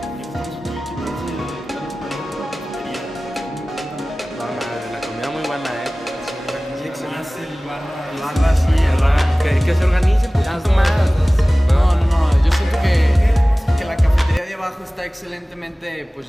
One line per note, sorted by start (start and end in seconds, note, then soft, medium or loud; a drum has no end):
0.00 1.45 C#3 medium
0.00 0.32 G#3 medium
0.00 1.45 B3 medium
0.00 0.32 B3 medium
0.00 6.65 D#4 medium
0.00 0.32 D#4 medium
0.00 1.45 F4 medium
0.00 0.32 F4 medium
0.00 0.32 A#4 medium
0.00 0.28 G#5 medium
0.00 4.78 A#5 medium
0.00 closed hi-hat medium
0.00 riser medium
0.24 closed hi-hat medium
0.34 0.41 C#2 loud
0.34 0.40 G#3 medium
0.34 0.40 B3 medium
0.34 0.43 C#4 medium
0.34 0.41 D#4 medium
0.34 0.43 F4 medium
0.34 0.41 F4 medium
0.34 0.41 A#4 medium
0.34 0.43 B4 medium
0.34 0.43 D#5 medium
0.34 0.68 F5 medium
0.34 0.43 A#5 medium
0.44 closed hi-hat medium
0.64 0.95 C#2 medium
0.64 0.76 G#3 medium
0.64 0.76 B3 medium
0.64 0.81 C#4 medium
0.64 0.76 D#4 medium
0.64 0.81 F4 medium
0.64 0.76 F4 medium
0.64 0.77 A#4 loud
0.64 0.81 B4 medium
0.64 0.81 D#5 medium
0.64 0.81 A#5 medium
0.64 closed hi-hat medium
0.76 1.01 A#5 medium
0.86 closed hi-hat medium
0.96 1.16 C#2 loud
0.96 1.04 G#3 medium
0.96 1.05 B3 medium
0.96 1.15 C#4 medium
0.96 1.05 D#4 medium
0.96 1.15 F4 medium
0.96 1.05 F4 medium
0.96 1.05 G#4 medium
0.96 1.15 B4 medium
0.96 1.15 D#5 medium
0.96 1.15 A#5 medium
1.06 1.36 G#3 medium
1.06 1.36 B3 medium
1.06 1.36 D#4 medium
1.06 1.36 F4 medium
1.06 1.37 A#4 loud
1.06 1.33 B5 medium
1.06 closed hi-hat medium
1.18 1.37 C#2 loud
1.18 1.36 C#4 medium
1.18 1.36 F4 medium
1.18 1.36 B4 medium
1.18 1.36 D#5 medium
1.18 1.36 A#5 medium
1.28 closed hi-hat medium
1.38 1.50 C#2 medium
1.38 1.44 G#3 medium
1.38 1.45 B3 medium
1.38 1.46 C#4 medium
1.38 1.45 D#4 medium
1.38 1.46 F4 medium
1.38 1.45 F4 medium
1.38 1.45 A#4 medium
1.38 1.46 B4 medium
1.38 1.46 D#5 medium
1.38 1.46 G#5 loud
1.38 1.64 C#6 medium
1.48 1.67 F#1 medium
1.48 4.79 F#3 medium
1.48 1.59 C#4 loud
1.48 1.59 F#4 medium
1.48 4.79 G#4 medium
1.48 1.59 A#4 medium
1.48 1.59 D#5 medium
1.48 1.59 A#5 loud
1.48 closed hi-hat medium
1.68 1.99 F#1 loud
1.68 1.98 G#3 medium
1.68 1.98 C#4 medium
1.68 1.85 C#4 medium
1.68 1.99 D#4 medium
1.68 1.85 F#4 medium
1.68 1.99 F#4 medium
1.68 1.85 A#4 medium
1.68 1.99 A#4 medium
1.68 1.85 D#5 medium
1.68 1.85 G#5 medium
1.68 2.04 G#5 loud
1.68 snare soft
1.68 closed hi-hat medium
1.90 closed hi-hat medium
2.00 2.30 F#1 loud
2.00 2.07 G#3 medium
2.00 2.07 C#4 medium
2.00 2.30 C#4 medium
2.00 2.07 D#4 medium
2.00 2.30 F#4 medium
2.00 2.08 F#4 medium
2.00 2.30 A#4 medium
2.00 2.08 A#4 medium
2.00 2.30 D#5 medium
2.00 2.30 G#5 loud
2.11 2.37 C#6 medium
2.11 snare medium
2.11 closed hi-hat medium
2.31 2.82 F#1 loud
2.31 2.42 G#3 medium
2.31 2.43 C#4 medium
2.31 2.82 C#4 medium
2.31 2.43 D#4 medium
2.31 2.82 F#4 medium
2.31 2.43 F#4 medium
2.31 2.82 A#4 medium
2.31 2.43 A#4 loud
2.31 2.82 D#5 medium
2.31 2.82 G#5 loud
2.31 closed hi-hat medium
2.43 2.68 G#5 medium
2.53 snare medium
2.53 closed hi-hat medium
2.63 2.81 G#3 medium
2.63 2.82 C#4 medium
2.63 2.82 D#4 medium
2.63 2.82 F#4 medium
2.63 2.82 G#4 medium
2.74 3.08 F5 medium
2.74 closed hi-hat medium
2.84 2.92 F#1 loud
2.84 2.94 G#3 loud
2.84 2.94 C#4 medium
2.84 2.93 C#4 medium
2.84 2.94 D#4 medium
2.84 2.93 F#4 medium
2.84 2.94 F#4 medium
2.84 2.93 A#4 medium
2.84 2.95 C#5 loud
2.84 2.93 D#5 medium
2.84 2.93 G#5 loud
2.94 3.13 F#1 loud
2.94 3.13 C#4 medium
2.94 3.13 F#4 medium
2.94 3.13 A#4 medium
2.94 3.13 D#5 medium
2.94 3.13 G#5 loud
2.94 snare medium
2.94 closed hi-hat medium
3.04 3.11 G#3 medium
3.04 3.11 C#4 medium
3.04 3.11 D#4 medium
3.04 3.12 F#4 medium
3.04 3.12 A#4 medium
3.15 3.29 F#1 loud
3.15 3.31 C#4 medium
3.15 3.31 F#4 medium
3.15 3.31 A#4 medium
3.15 3.31 D#5 medium
3.15 3.32 F5 medium
3.15 3.31 G#5 medium
3.15 open hi-hat medium
3.35 3.65 G#3 medium
3.35 3.65 C#4 medium
3.35 3.65 D#4 medium
3.35 3.66 F#4 medium
3.35 3.66 A#4 medium
3.35 3.62 G#5 loud
3.35 snare medium
3.35 closed hi-hat medium
3.57 closed hi-hat medium
3.67 3.75 F#1 loud
3.67 3.73 G#3 medium
3.67 3.74 C#4 medium
3.67 3.77 C#4 medium
3.67 3.74 D#4 medium
3.67 3.77 F#4 medium
3.67 3.74 F#4 medium
3.67 3.77 A#4 medium
3.67 3.74 A#4 medium
3.67 3.77 D#5 medium
3.67 4.01 F#5 medium
3.67 3.77 G#5 medium
3.78 snare medium
3.78 closed hi-hat medium
3.97 4.28 F#1 loud
3.97 4.09 G#3 loud
3.97 4.09 C#4 medium
3.97 4.14 C#4 medium
3.97 4.09 D#4 medium
3.97 4.14 F#4 medium
3.97 4.10 F#4 medium
3.97 4.14 A#4 medium
3.97 4.10 A#4 loud
3.97 4.14 D#5 medium
3.97 4.14 G#5 medium
3.97 closed hi-hat medium
4.10 4.35 D#5 medium
4.19 snare medium
4.19 closed hi-hat medium
4.29 4.49 F#1 loud
4.29 4.48 G#3 medium
4.29 4.48 C#4 medium
4.29 4.49 C#4 medium
4.29 4.49 D#4 medium
4.29 4.49 F#4 medium
4.29 4.49 G#4 medium
4.29 4.49 A#4 medium
4.29 4.49 D#5 medium
4.29 4.49 G#5 loud
4.40 4.66 F5 medium
4.40 closed hi-hat medium
4.50 4.70 F#2 loud
4.50 4.60 G#3 medium
4.50 4.61 C#4 medium
4.50 4.70 C#4 medium
4.50 4.61 D#4 medium
4.50 4.70 F#4 medium
4.50 4.61 F#4 medium
4.50 4.70 A#4 medium
4.50 4.61 C#5 loud
4.50 4.69 D#5 medium
4.50 4.70 C#6 medium
4.61 snare medium
4.61 closed hi-hat medium
4.71 5.01 C#2 medium
4.71 4.78 G#3 medium
4.71 4.78 C#4 medium
4.71 5.00 C#4 loud
4.71 4.78 D#4 medium
4.71 5.00 F4 medium
4.71 4.78 F#4 medium
4.71 4.79 A#4 medium
4.71 5.00 C5 medium
4.71 5.00 D#5 medium
4.71 4.97 F5 loud
4.71 5.00 G#5 loud
4.82 6.68 C#3 medium
4.82 6.68 F4 medium
4.82 6.68 D#5 medium
4.82 open hi-hat medium
5.01 5.32 C#2 loud
5.01 5.31 G#3 medium
5.01 5.32 C#4 medium
5.01 5.18 C#4 medium
5.01 5.32 D#4 medium
5.01 5.18 F4 medium
5.01 5.32 F4 medium
5.01 5.18 C5 medium
5.01 5.32 C5 medium
5.01 5.18 D#5 medium
5.01 5.37 F5 loud
5.01 5.18 G#5 medium
5.01 snare medium
5.01 closed hi-hat medium
5.24 snare medium
5.24 closed hi-hat medium
5.34 5.63 C#2 loud
5.34 5.40 G#3 medium
5.34 5.40 C#4 medium
5.34 5.63 C#4 medium
5.34 5.41 D#4 medium
5.34 5.63 F4 medium
5.34 5.41 F4 medium
5.34 5.63 C5 medium
5.34 5.41 C5 medium
5.34 5.63 D#5 medium
5.34 5.63 G#5 loud
5.44 5.70 G#5 loud
5.44 snare medium
5.44 closed hi-hat medium
5.64 6.16 C#2 loud
5.64 5.76 G#3 medium
5.64 5.76 C#4 medium
5.64 6.15 C#4 loud
5.64 5.76 D#4 medium
5.64 6.15 F4 medium
5.64 5.76 F4 medium
5.64 6.15 C5 medium
5.64 5.77 C5 loud
5.64 6.15 D#5 medium
5.64 6.15 G#5 loud
5.64 snare medium
5.64 closed hi-hat medium
5.76 6.01 F5 loud
5.86 snare medium
5.86 closed hi-hat medium
5.96 6.15 G#3 medium
5.96 6.15 C#4 medium
5.96 6.15 D#4 medium
5.96 6.16 F4 medium
5.96 6.16 A#4 medium
6.07 6.41 C#5 medium
6.07 snare medium
6.07 closed hi-hat medium
6.17 6.26 C#2 loud
6.17 6.27 G#3 loud
6.17 6.27 C#4 medium
6.17 6.26 C#4 medium
6.17 6.28 D#4 medium
6.17 6.26 F4 medium
6.17 6.28 F4 medium
6.17 6.26 C5 medium
6.17 6.28 C#5 loud
6.17 6.26 D#5 medium
6.17 6.26 G#5 loud
6.28 6.47 C#2 loud
6.28 6.46 C#4 medium
6.28 6.46 F4 medium
6.28 6.46 C5 medium
6.28 6.46 D#5 medium
6.28 6.46 G#5 medium
6.28 snare medium
6.28 closed hi-hat medium
6.38 6.44 G#3 medium
6.38 6.45 C#4 medium
6.38 6.45 D#4 medium
6.38 6.45 F4 medium
6.38 6.45 C5 medium
6.48 6.62 C#2 loud
6.48 6.64 C#4 medium
6.48 6.64 F4 medium
6.48 6.64 C5 medium
6.48 6.66 C#5 medium
6.48 6.64 D#5 medium
6.48 6.64 G#5 loud
6.48 snare medium
6.48 open hi-hat medium
6.68 6.98 G#3 medium
6.68 6.98 C#4 medium
6.68 6.99 D#4 medium
6.68 6.99 F4 medium
6.68 6.99 C5 medium
7.00 7.07 G#3 medium
7.00 7.07 C#4 medium
7.00 7.07 D#4 medium
7.00 7.08 F4 medium
7.00 7.08 C5 medium
7.31 7.42 G#3 loud
7.31 7.43 C#4 medium
7.31 7.43 D#4 medium
7.31 7.43 F4 medium
7.31 7.43 C5 loud
7.53 swell medium
7.63 7.82 G#3 medium
7.63 7.82 C#4 medium
7.63 7.82 D#4 medium
7.63 7.82 F4 medium
7.63 7.83 A#4 medium
7.84 7.94 G#3 loud
7.84 7.94 C#4 medium
7.84 7.94 D#4 medium
7.84 7.95 F4 medium
7.84 7.95 C#5 loud
8.05 8.11 G#3 medium
8.05 8.11 C#4 medium
8.05 8.12 D#4 medium
8.05 8.12 F4 medium
8.05 8.12 C5 loud
8.36 8.66 D#2 loud
8.36 8.52 C#4 medium
8.36 8.52 F#4 medium
8.36 8.52 A#4 medium
8.36 8.52 D#5 medium
8.36 8.70 F#5 loud
8.36 8.52 A#5 medium
8.36 kick loud
8.36 closed hi-hat medium
8.36 crash loud
8.57 closed hi-hat medium
8.68 8.97 D#2 loud
8.68 8.96 C#4 medium
8.68 8.96 F#4 medium
8.68 8.96 A#4 medium
8.68 8.96 D#5 medium
8.68 8.96 A#5 loud
8.68 kick medium
8.78 9.03 A#5 loud
8.78 closed hi-hat medium
8.99 9.49 D#2 loud
8.99 9.49 C#4 medium
8.99 9.49 F#4 medium
8.99 9.49 A#4 medium
8.99 9.49 D#5 medium
8.99 9.49 A#5 loud
8.99 kick loud
8.99 closed hi-hat medium
9.10 9.35 F#5 medium
9.19 clap loud
9.19 closed hi-hat medium
9.40 9.74 D#5 medium
9.40 cross-stick medium
9.40 closed hi-hat medium
9.51 9.59 D#2 loud
9.51 9.60 C#4 medium
9.51 9.60 F#4 medium
9.51 9.60 A#4 medium
9.51 9.60 D#5 medium
9.51 9.60 A#5 loud
9.61 9.80 D#2 loud
9.61 9.80 C#4 medium
9.61 9.80 F#4 medium
9.61 9.80 A#4 medium
9.61 9.80 D#5 medium
9.61 9.80 A#5 loud
9.61 closed hi-hat medium
9.82 9.95 D#2 medium
9.82 9.97 C#4 medium
9.82 9.97 F#4 medium
9.82 9.97 A#4 medium
9.82 9.99 D#5 medium
9.82 9.97 D#5 medium
9.82 9.97 A#5 medium
9.82 kick loud
9.82 open hi-hat medium
10.03 10.28 F#5 medium
10.03 kick loud
10.03 closed hi-hat medium
10.24 closed hi-hat medium
10.35 10.41 D#2 loud
10.35 10.43 C#4 medium
10.35 10.43 F#4 medium
10.35 10.43 A#4 medium
10.35 10.43 D#5 medium
10.35 10.68 F5 medium
10.35 10.43 A#5 medium
10.44 closed hi-hat medium
10.65 10.95 D#2 loud
10.65 10.81 C#4 medium
10.65 10.81 F#4 medium
10.65 10.81 A#4 medium
10.65 10.81 D#5 medium
10.65 10.81 A#5 medium
10.65 kick loud
10.65 closed hi-hat medium
10.77 11.01 C#5 medium
10.86 clap loud
10.86 closed hi-hat medium
10.97 11.16 D#2 medium
10.97 11.15 C#4 medium
10.97 11.15 F#4 medium
10.97 11.15 A#4 medium
10.97 11.15 D#5 medium
10.97 11.15 A#5 medium
11.07 11.33 D#5 medium
11.07 kick medium
11.07 closed hi-hat medium
11.18 11.37 D#2 loud
11.18 11.36 C#4 medium
11.18 11.36 F#4 medium
11.18 11.36 A#4 medium
11.18 11.36 D#5 medium
11.18 11.36 A#5 medium
11.28 kick loud
11.28 closed hi-hat medium
11.39 11.47 D#2 loud
11.39 11.46 C#4 medium
11.39 11.46 F#4 medium
11.39 11.46 A#4 medium
11.39 11.46 D#5 medium
11.39 11.64 D#5 loud
11.39 11.46 G#5 loud
11.39 cross-stick medium
11.48 11.67 C#2 loud
11.48 11.59 C#4 loud
11.48 11.59 F4 medium
11.48 11.59 B4 medium
11.48 11.59 D#5 loud
11.48 11.59 B5 loud
11.48 open hi-hat medium
11.69 11.99 C#2 loud
11.69 11.85 C#4 medium
11.69 11.85 F4 medium
11.69 11.85 B4 medium
11.69 11.85 D#5 medium
11.69 12.04 G#5 loud
11.69 11.85 A#5 medium
11.69 kick loud
11.69 closed hi-hat medium
11.90 closed hi-hat medium
12.01 12.30 C#2 loud
12.01 12.30 C#4 loud
12.01 12.30 F4 medium
12.01 12.30 B4 medium
12.01 12.30 D#5 medium
12.01 12.30 A#5 loud
12.01 kick medium
12.11 12.37 B5 loud
12.11 closed hi-hat medium
12.32 12.82 C#2 loud
12.32 12.82 C#4 loud
12.32 12.82 F4 medium
12.32 12.82 B4 medium
12.32 12.82 D#5 medium
12.32 12.82 A#5 loud
12.32 kick loud
12.32 closed hi-hat medium
12.43 12.68 G#5 medium
12.53 clap loud
12.53 closed hi-hat medium
12.74 13.08 F5 medium
12.74 cross-stick medium
12.74 closed hi-hat medium
12.85 12.92 C#2 loud
12.85 12.93 C#4 medium
12.85 12.93 F4 medium
12.85 12.93 B4 medium
12.85 12.93 D#5 medium
12.85 12.93 A#5 loud
12.94 13.13 C#2 loud
12.94 13.13 C#4 medium
12.94 13.13 F4 medium
12.94 13.13 B4 medium
12.94 13.13 D#5 medium
12.94 13.13 A#5 loud
12.94 closed hi-hat medium
13.15 13.29 C#2 loud
13.15 13.31 C#4 medium
13.15 13.31 F4 medium
13.15 13.31 B4 medium
13.15 13.31 D#5 medium
13.15 13.32 F5 medium
13.15 13.31 A#5 medium
13.15 kick loud
13.15 open hi-hat medium
13.36 13.62 G#5 loud
13.36 kick loud
13.36 closed hi-hat medium
13.57 closed hi-hat medium
13.68 13.75 C#2 loud
13.68 13.77 C#4 medium
13.68 13.77 F4 medium
13.68 13.77 B4 medium
13.68 13.77 D#5 medium
13.68 14.01 F5 loud
13.68 13.77 A#5 medium
13.78 closed hi-hat medium
13.99 14.28 C#2 loud
13.99 14.14 C#4 medium
13.99 14.14 F4 medium
13.99 14.14 B4 medium
13.99 14.14 D#5 medium
13.99 14.14 A#5 medium
13.99 kick loud
13.99 closed hi-hat medium
14.10 14.35 A#5 medium
14.19 clap loud
14.19 closed hi-hat medium
14.31 14.37 C#2 loud
14.31 14.37 C#4 medium
14.31 14.37 F4 medium
14.31 14.37 B4 medium
14.31 14.37 D#5 medium
14.31 14.37 A#5 loud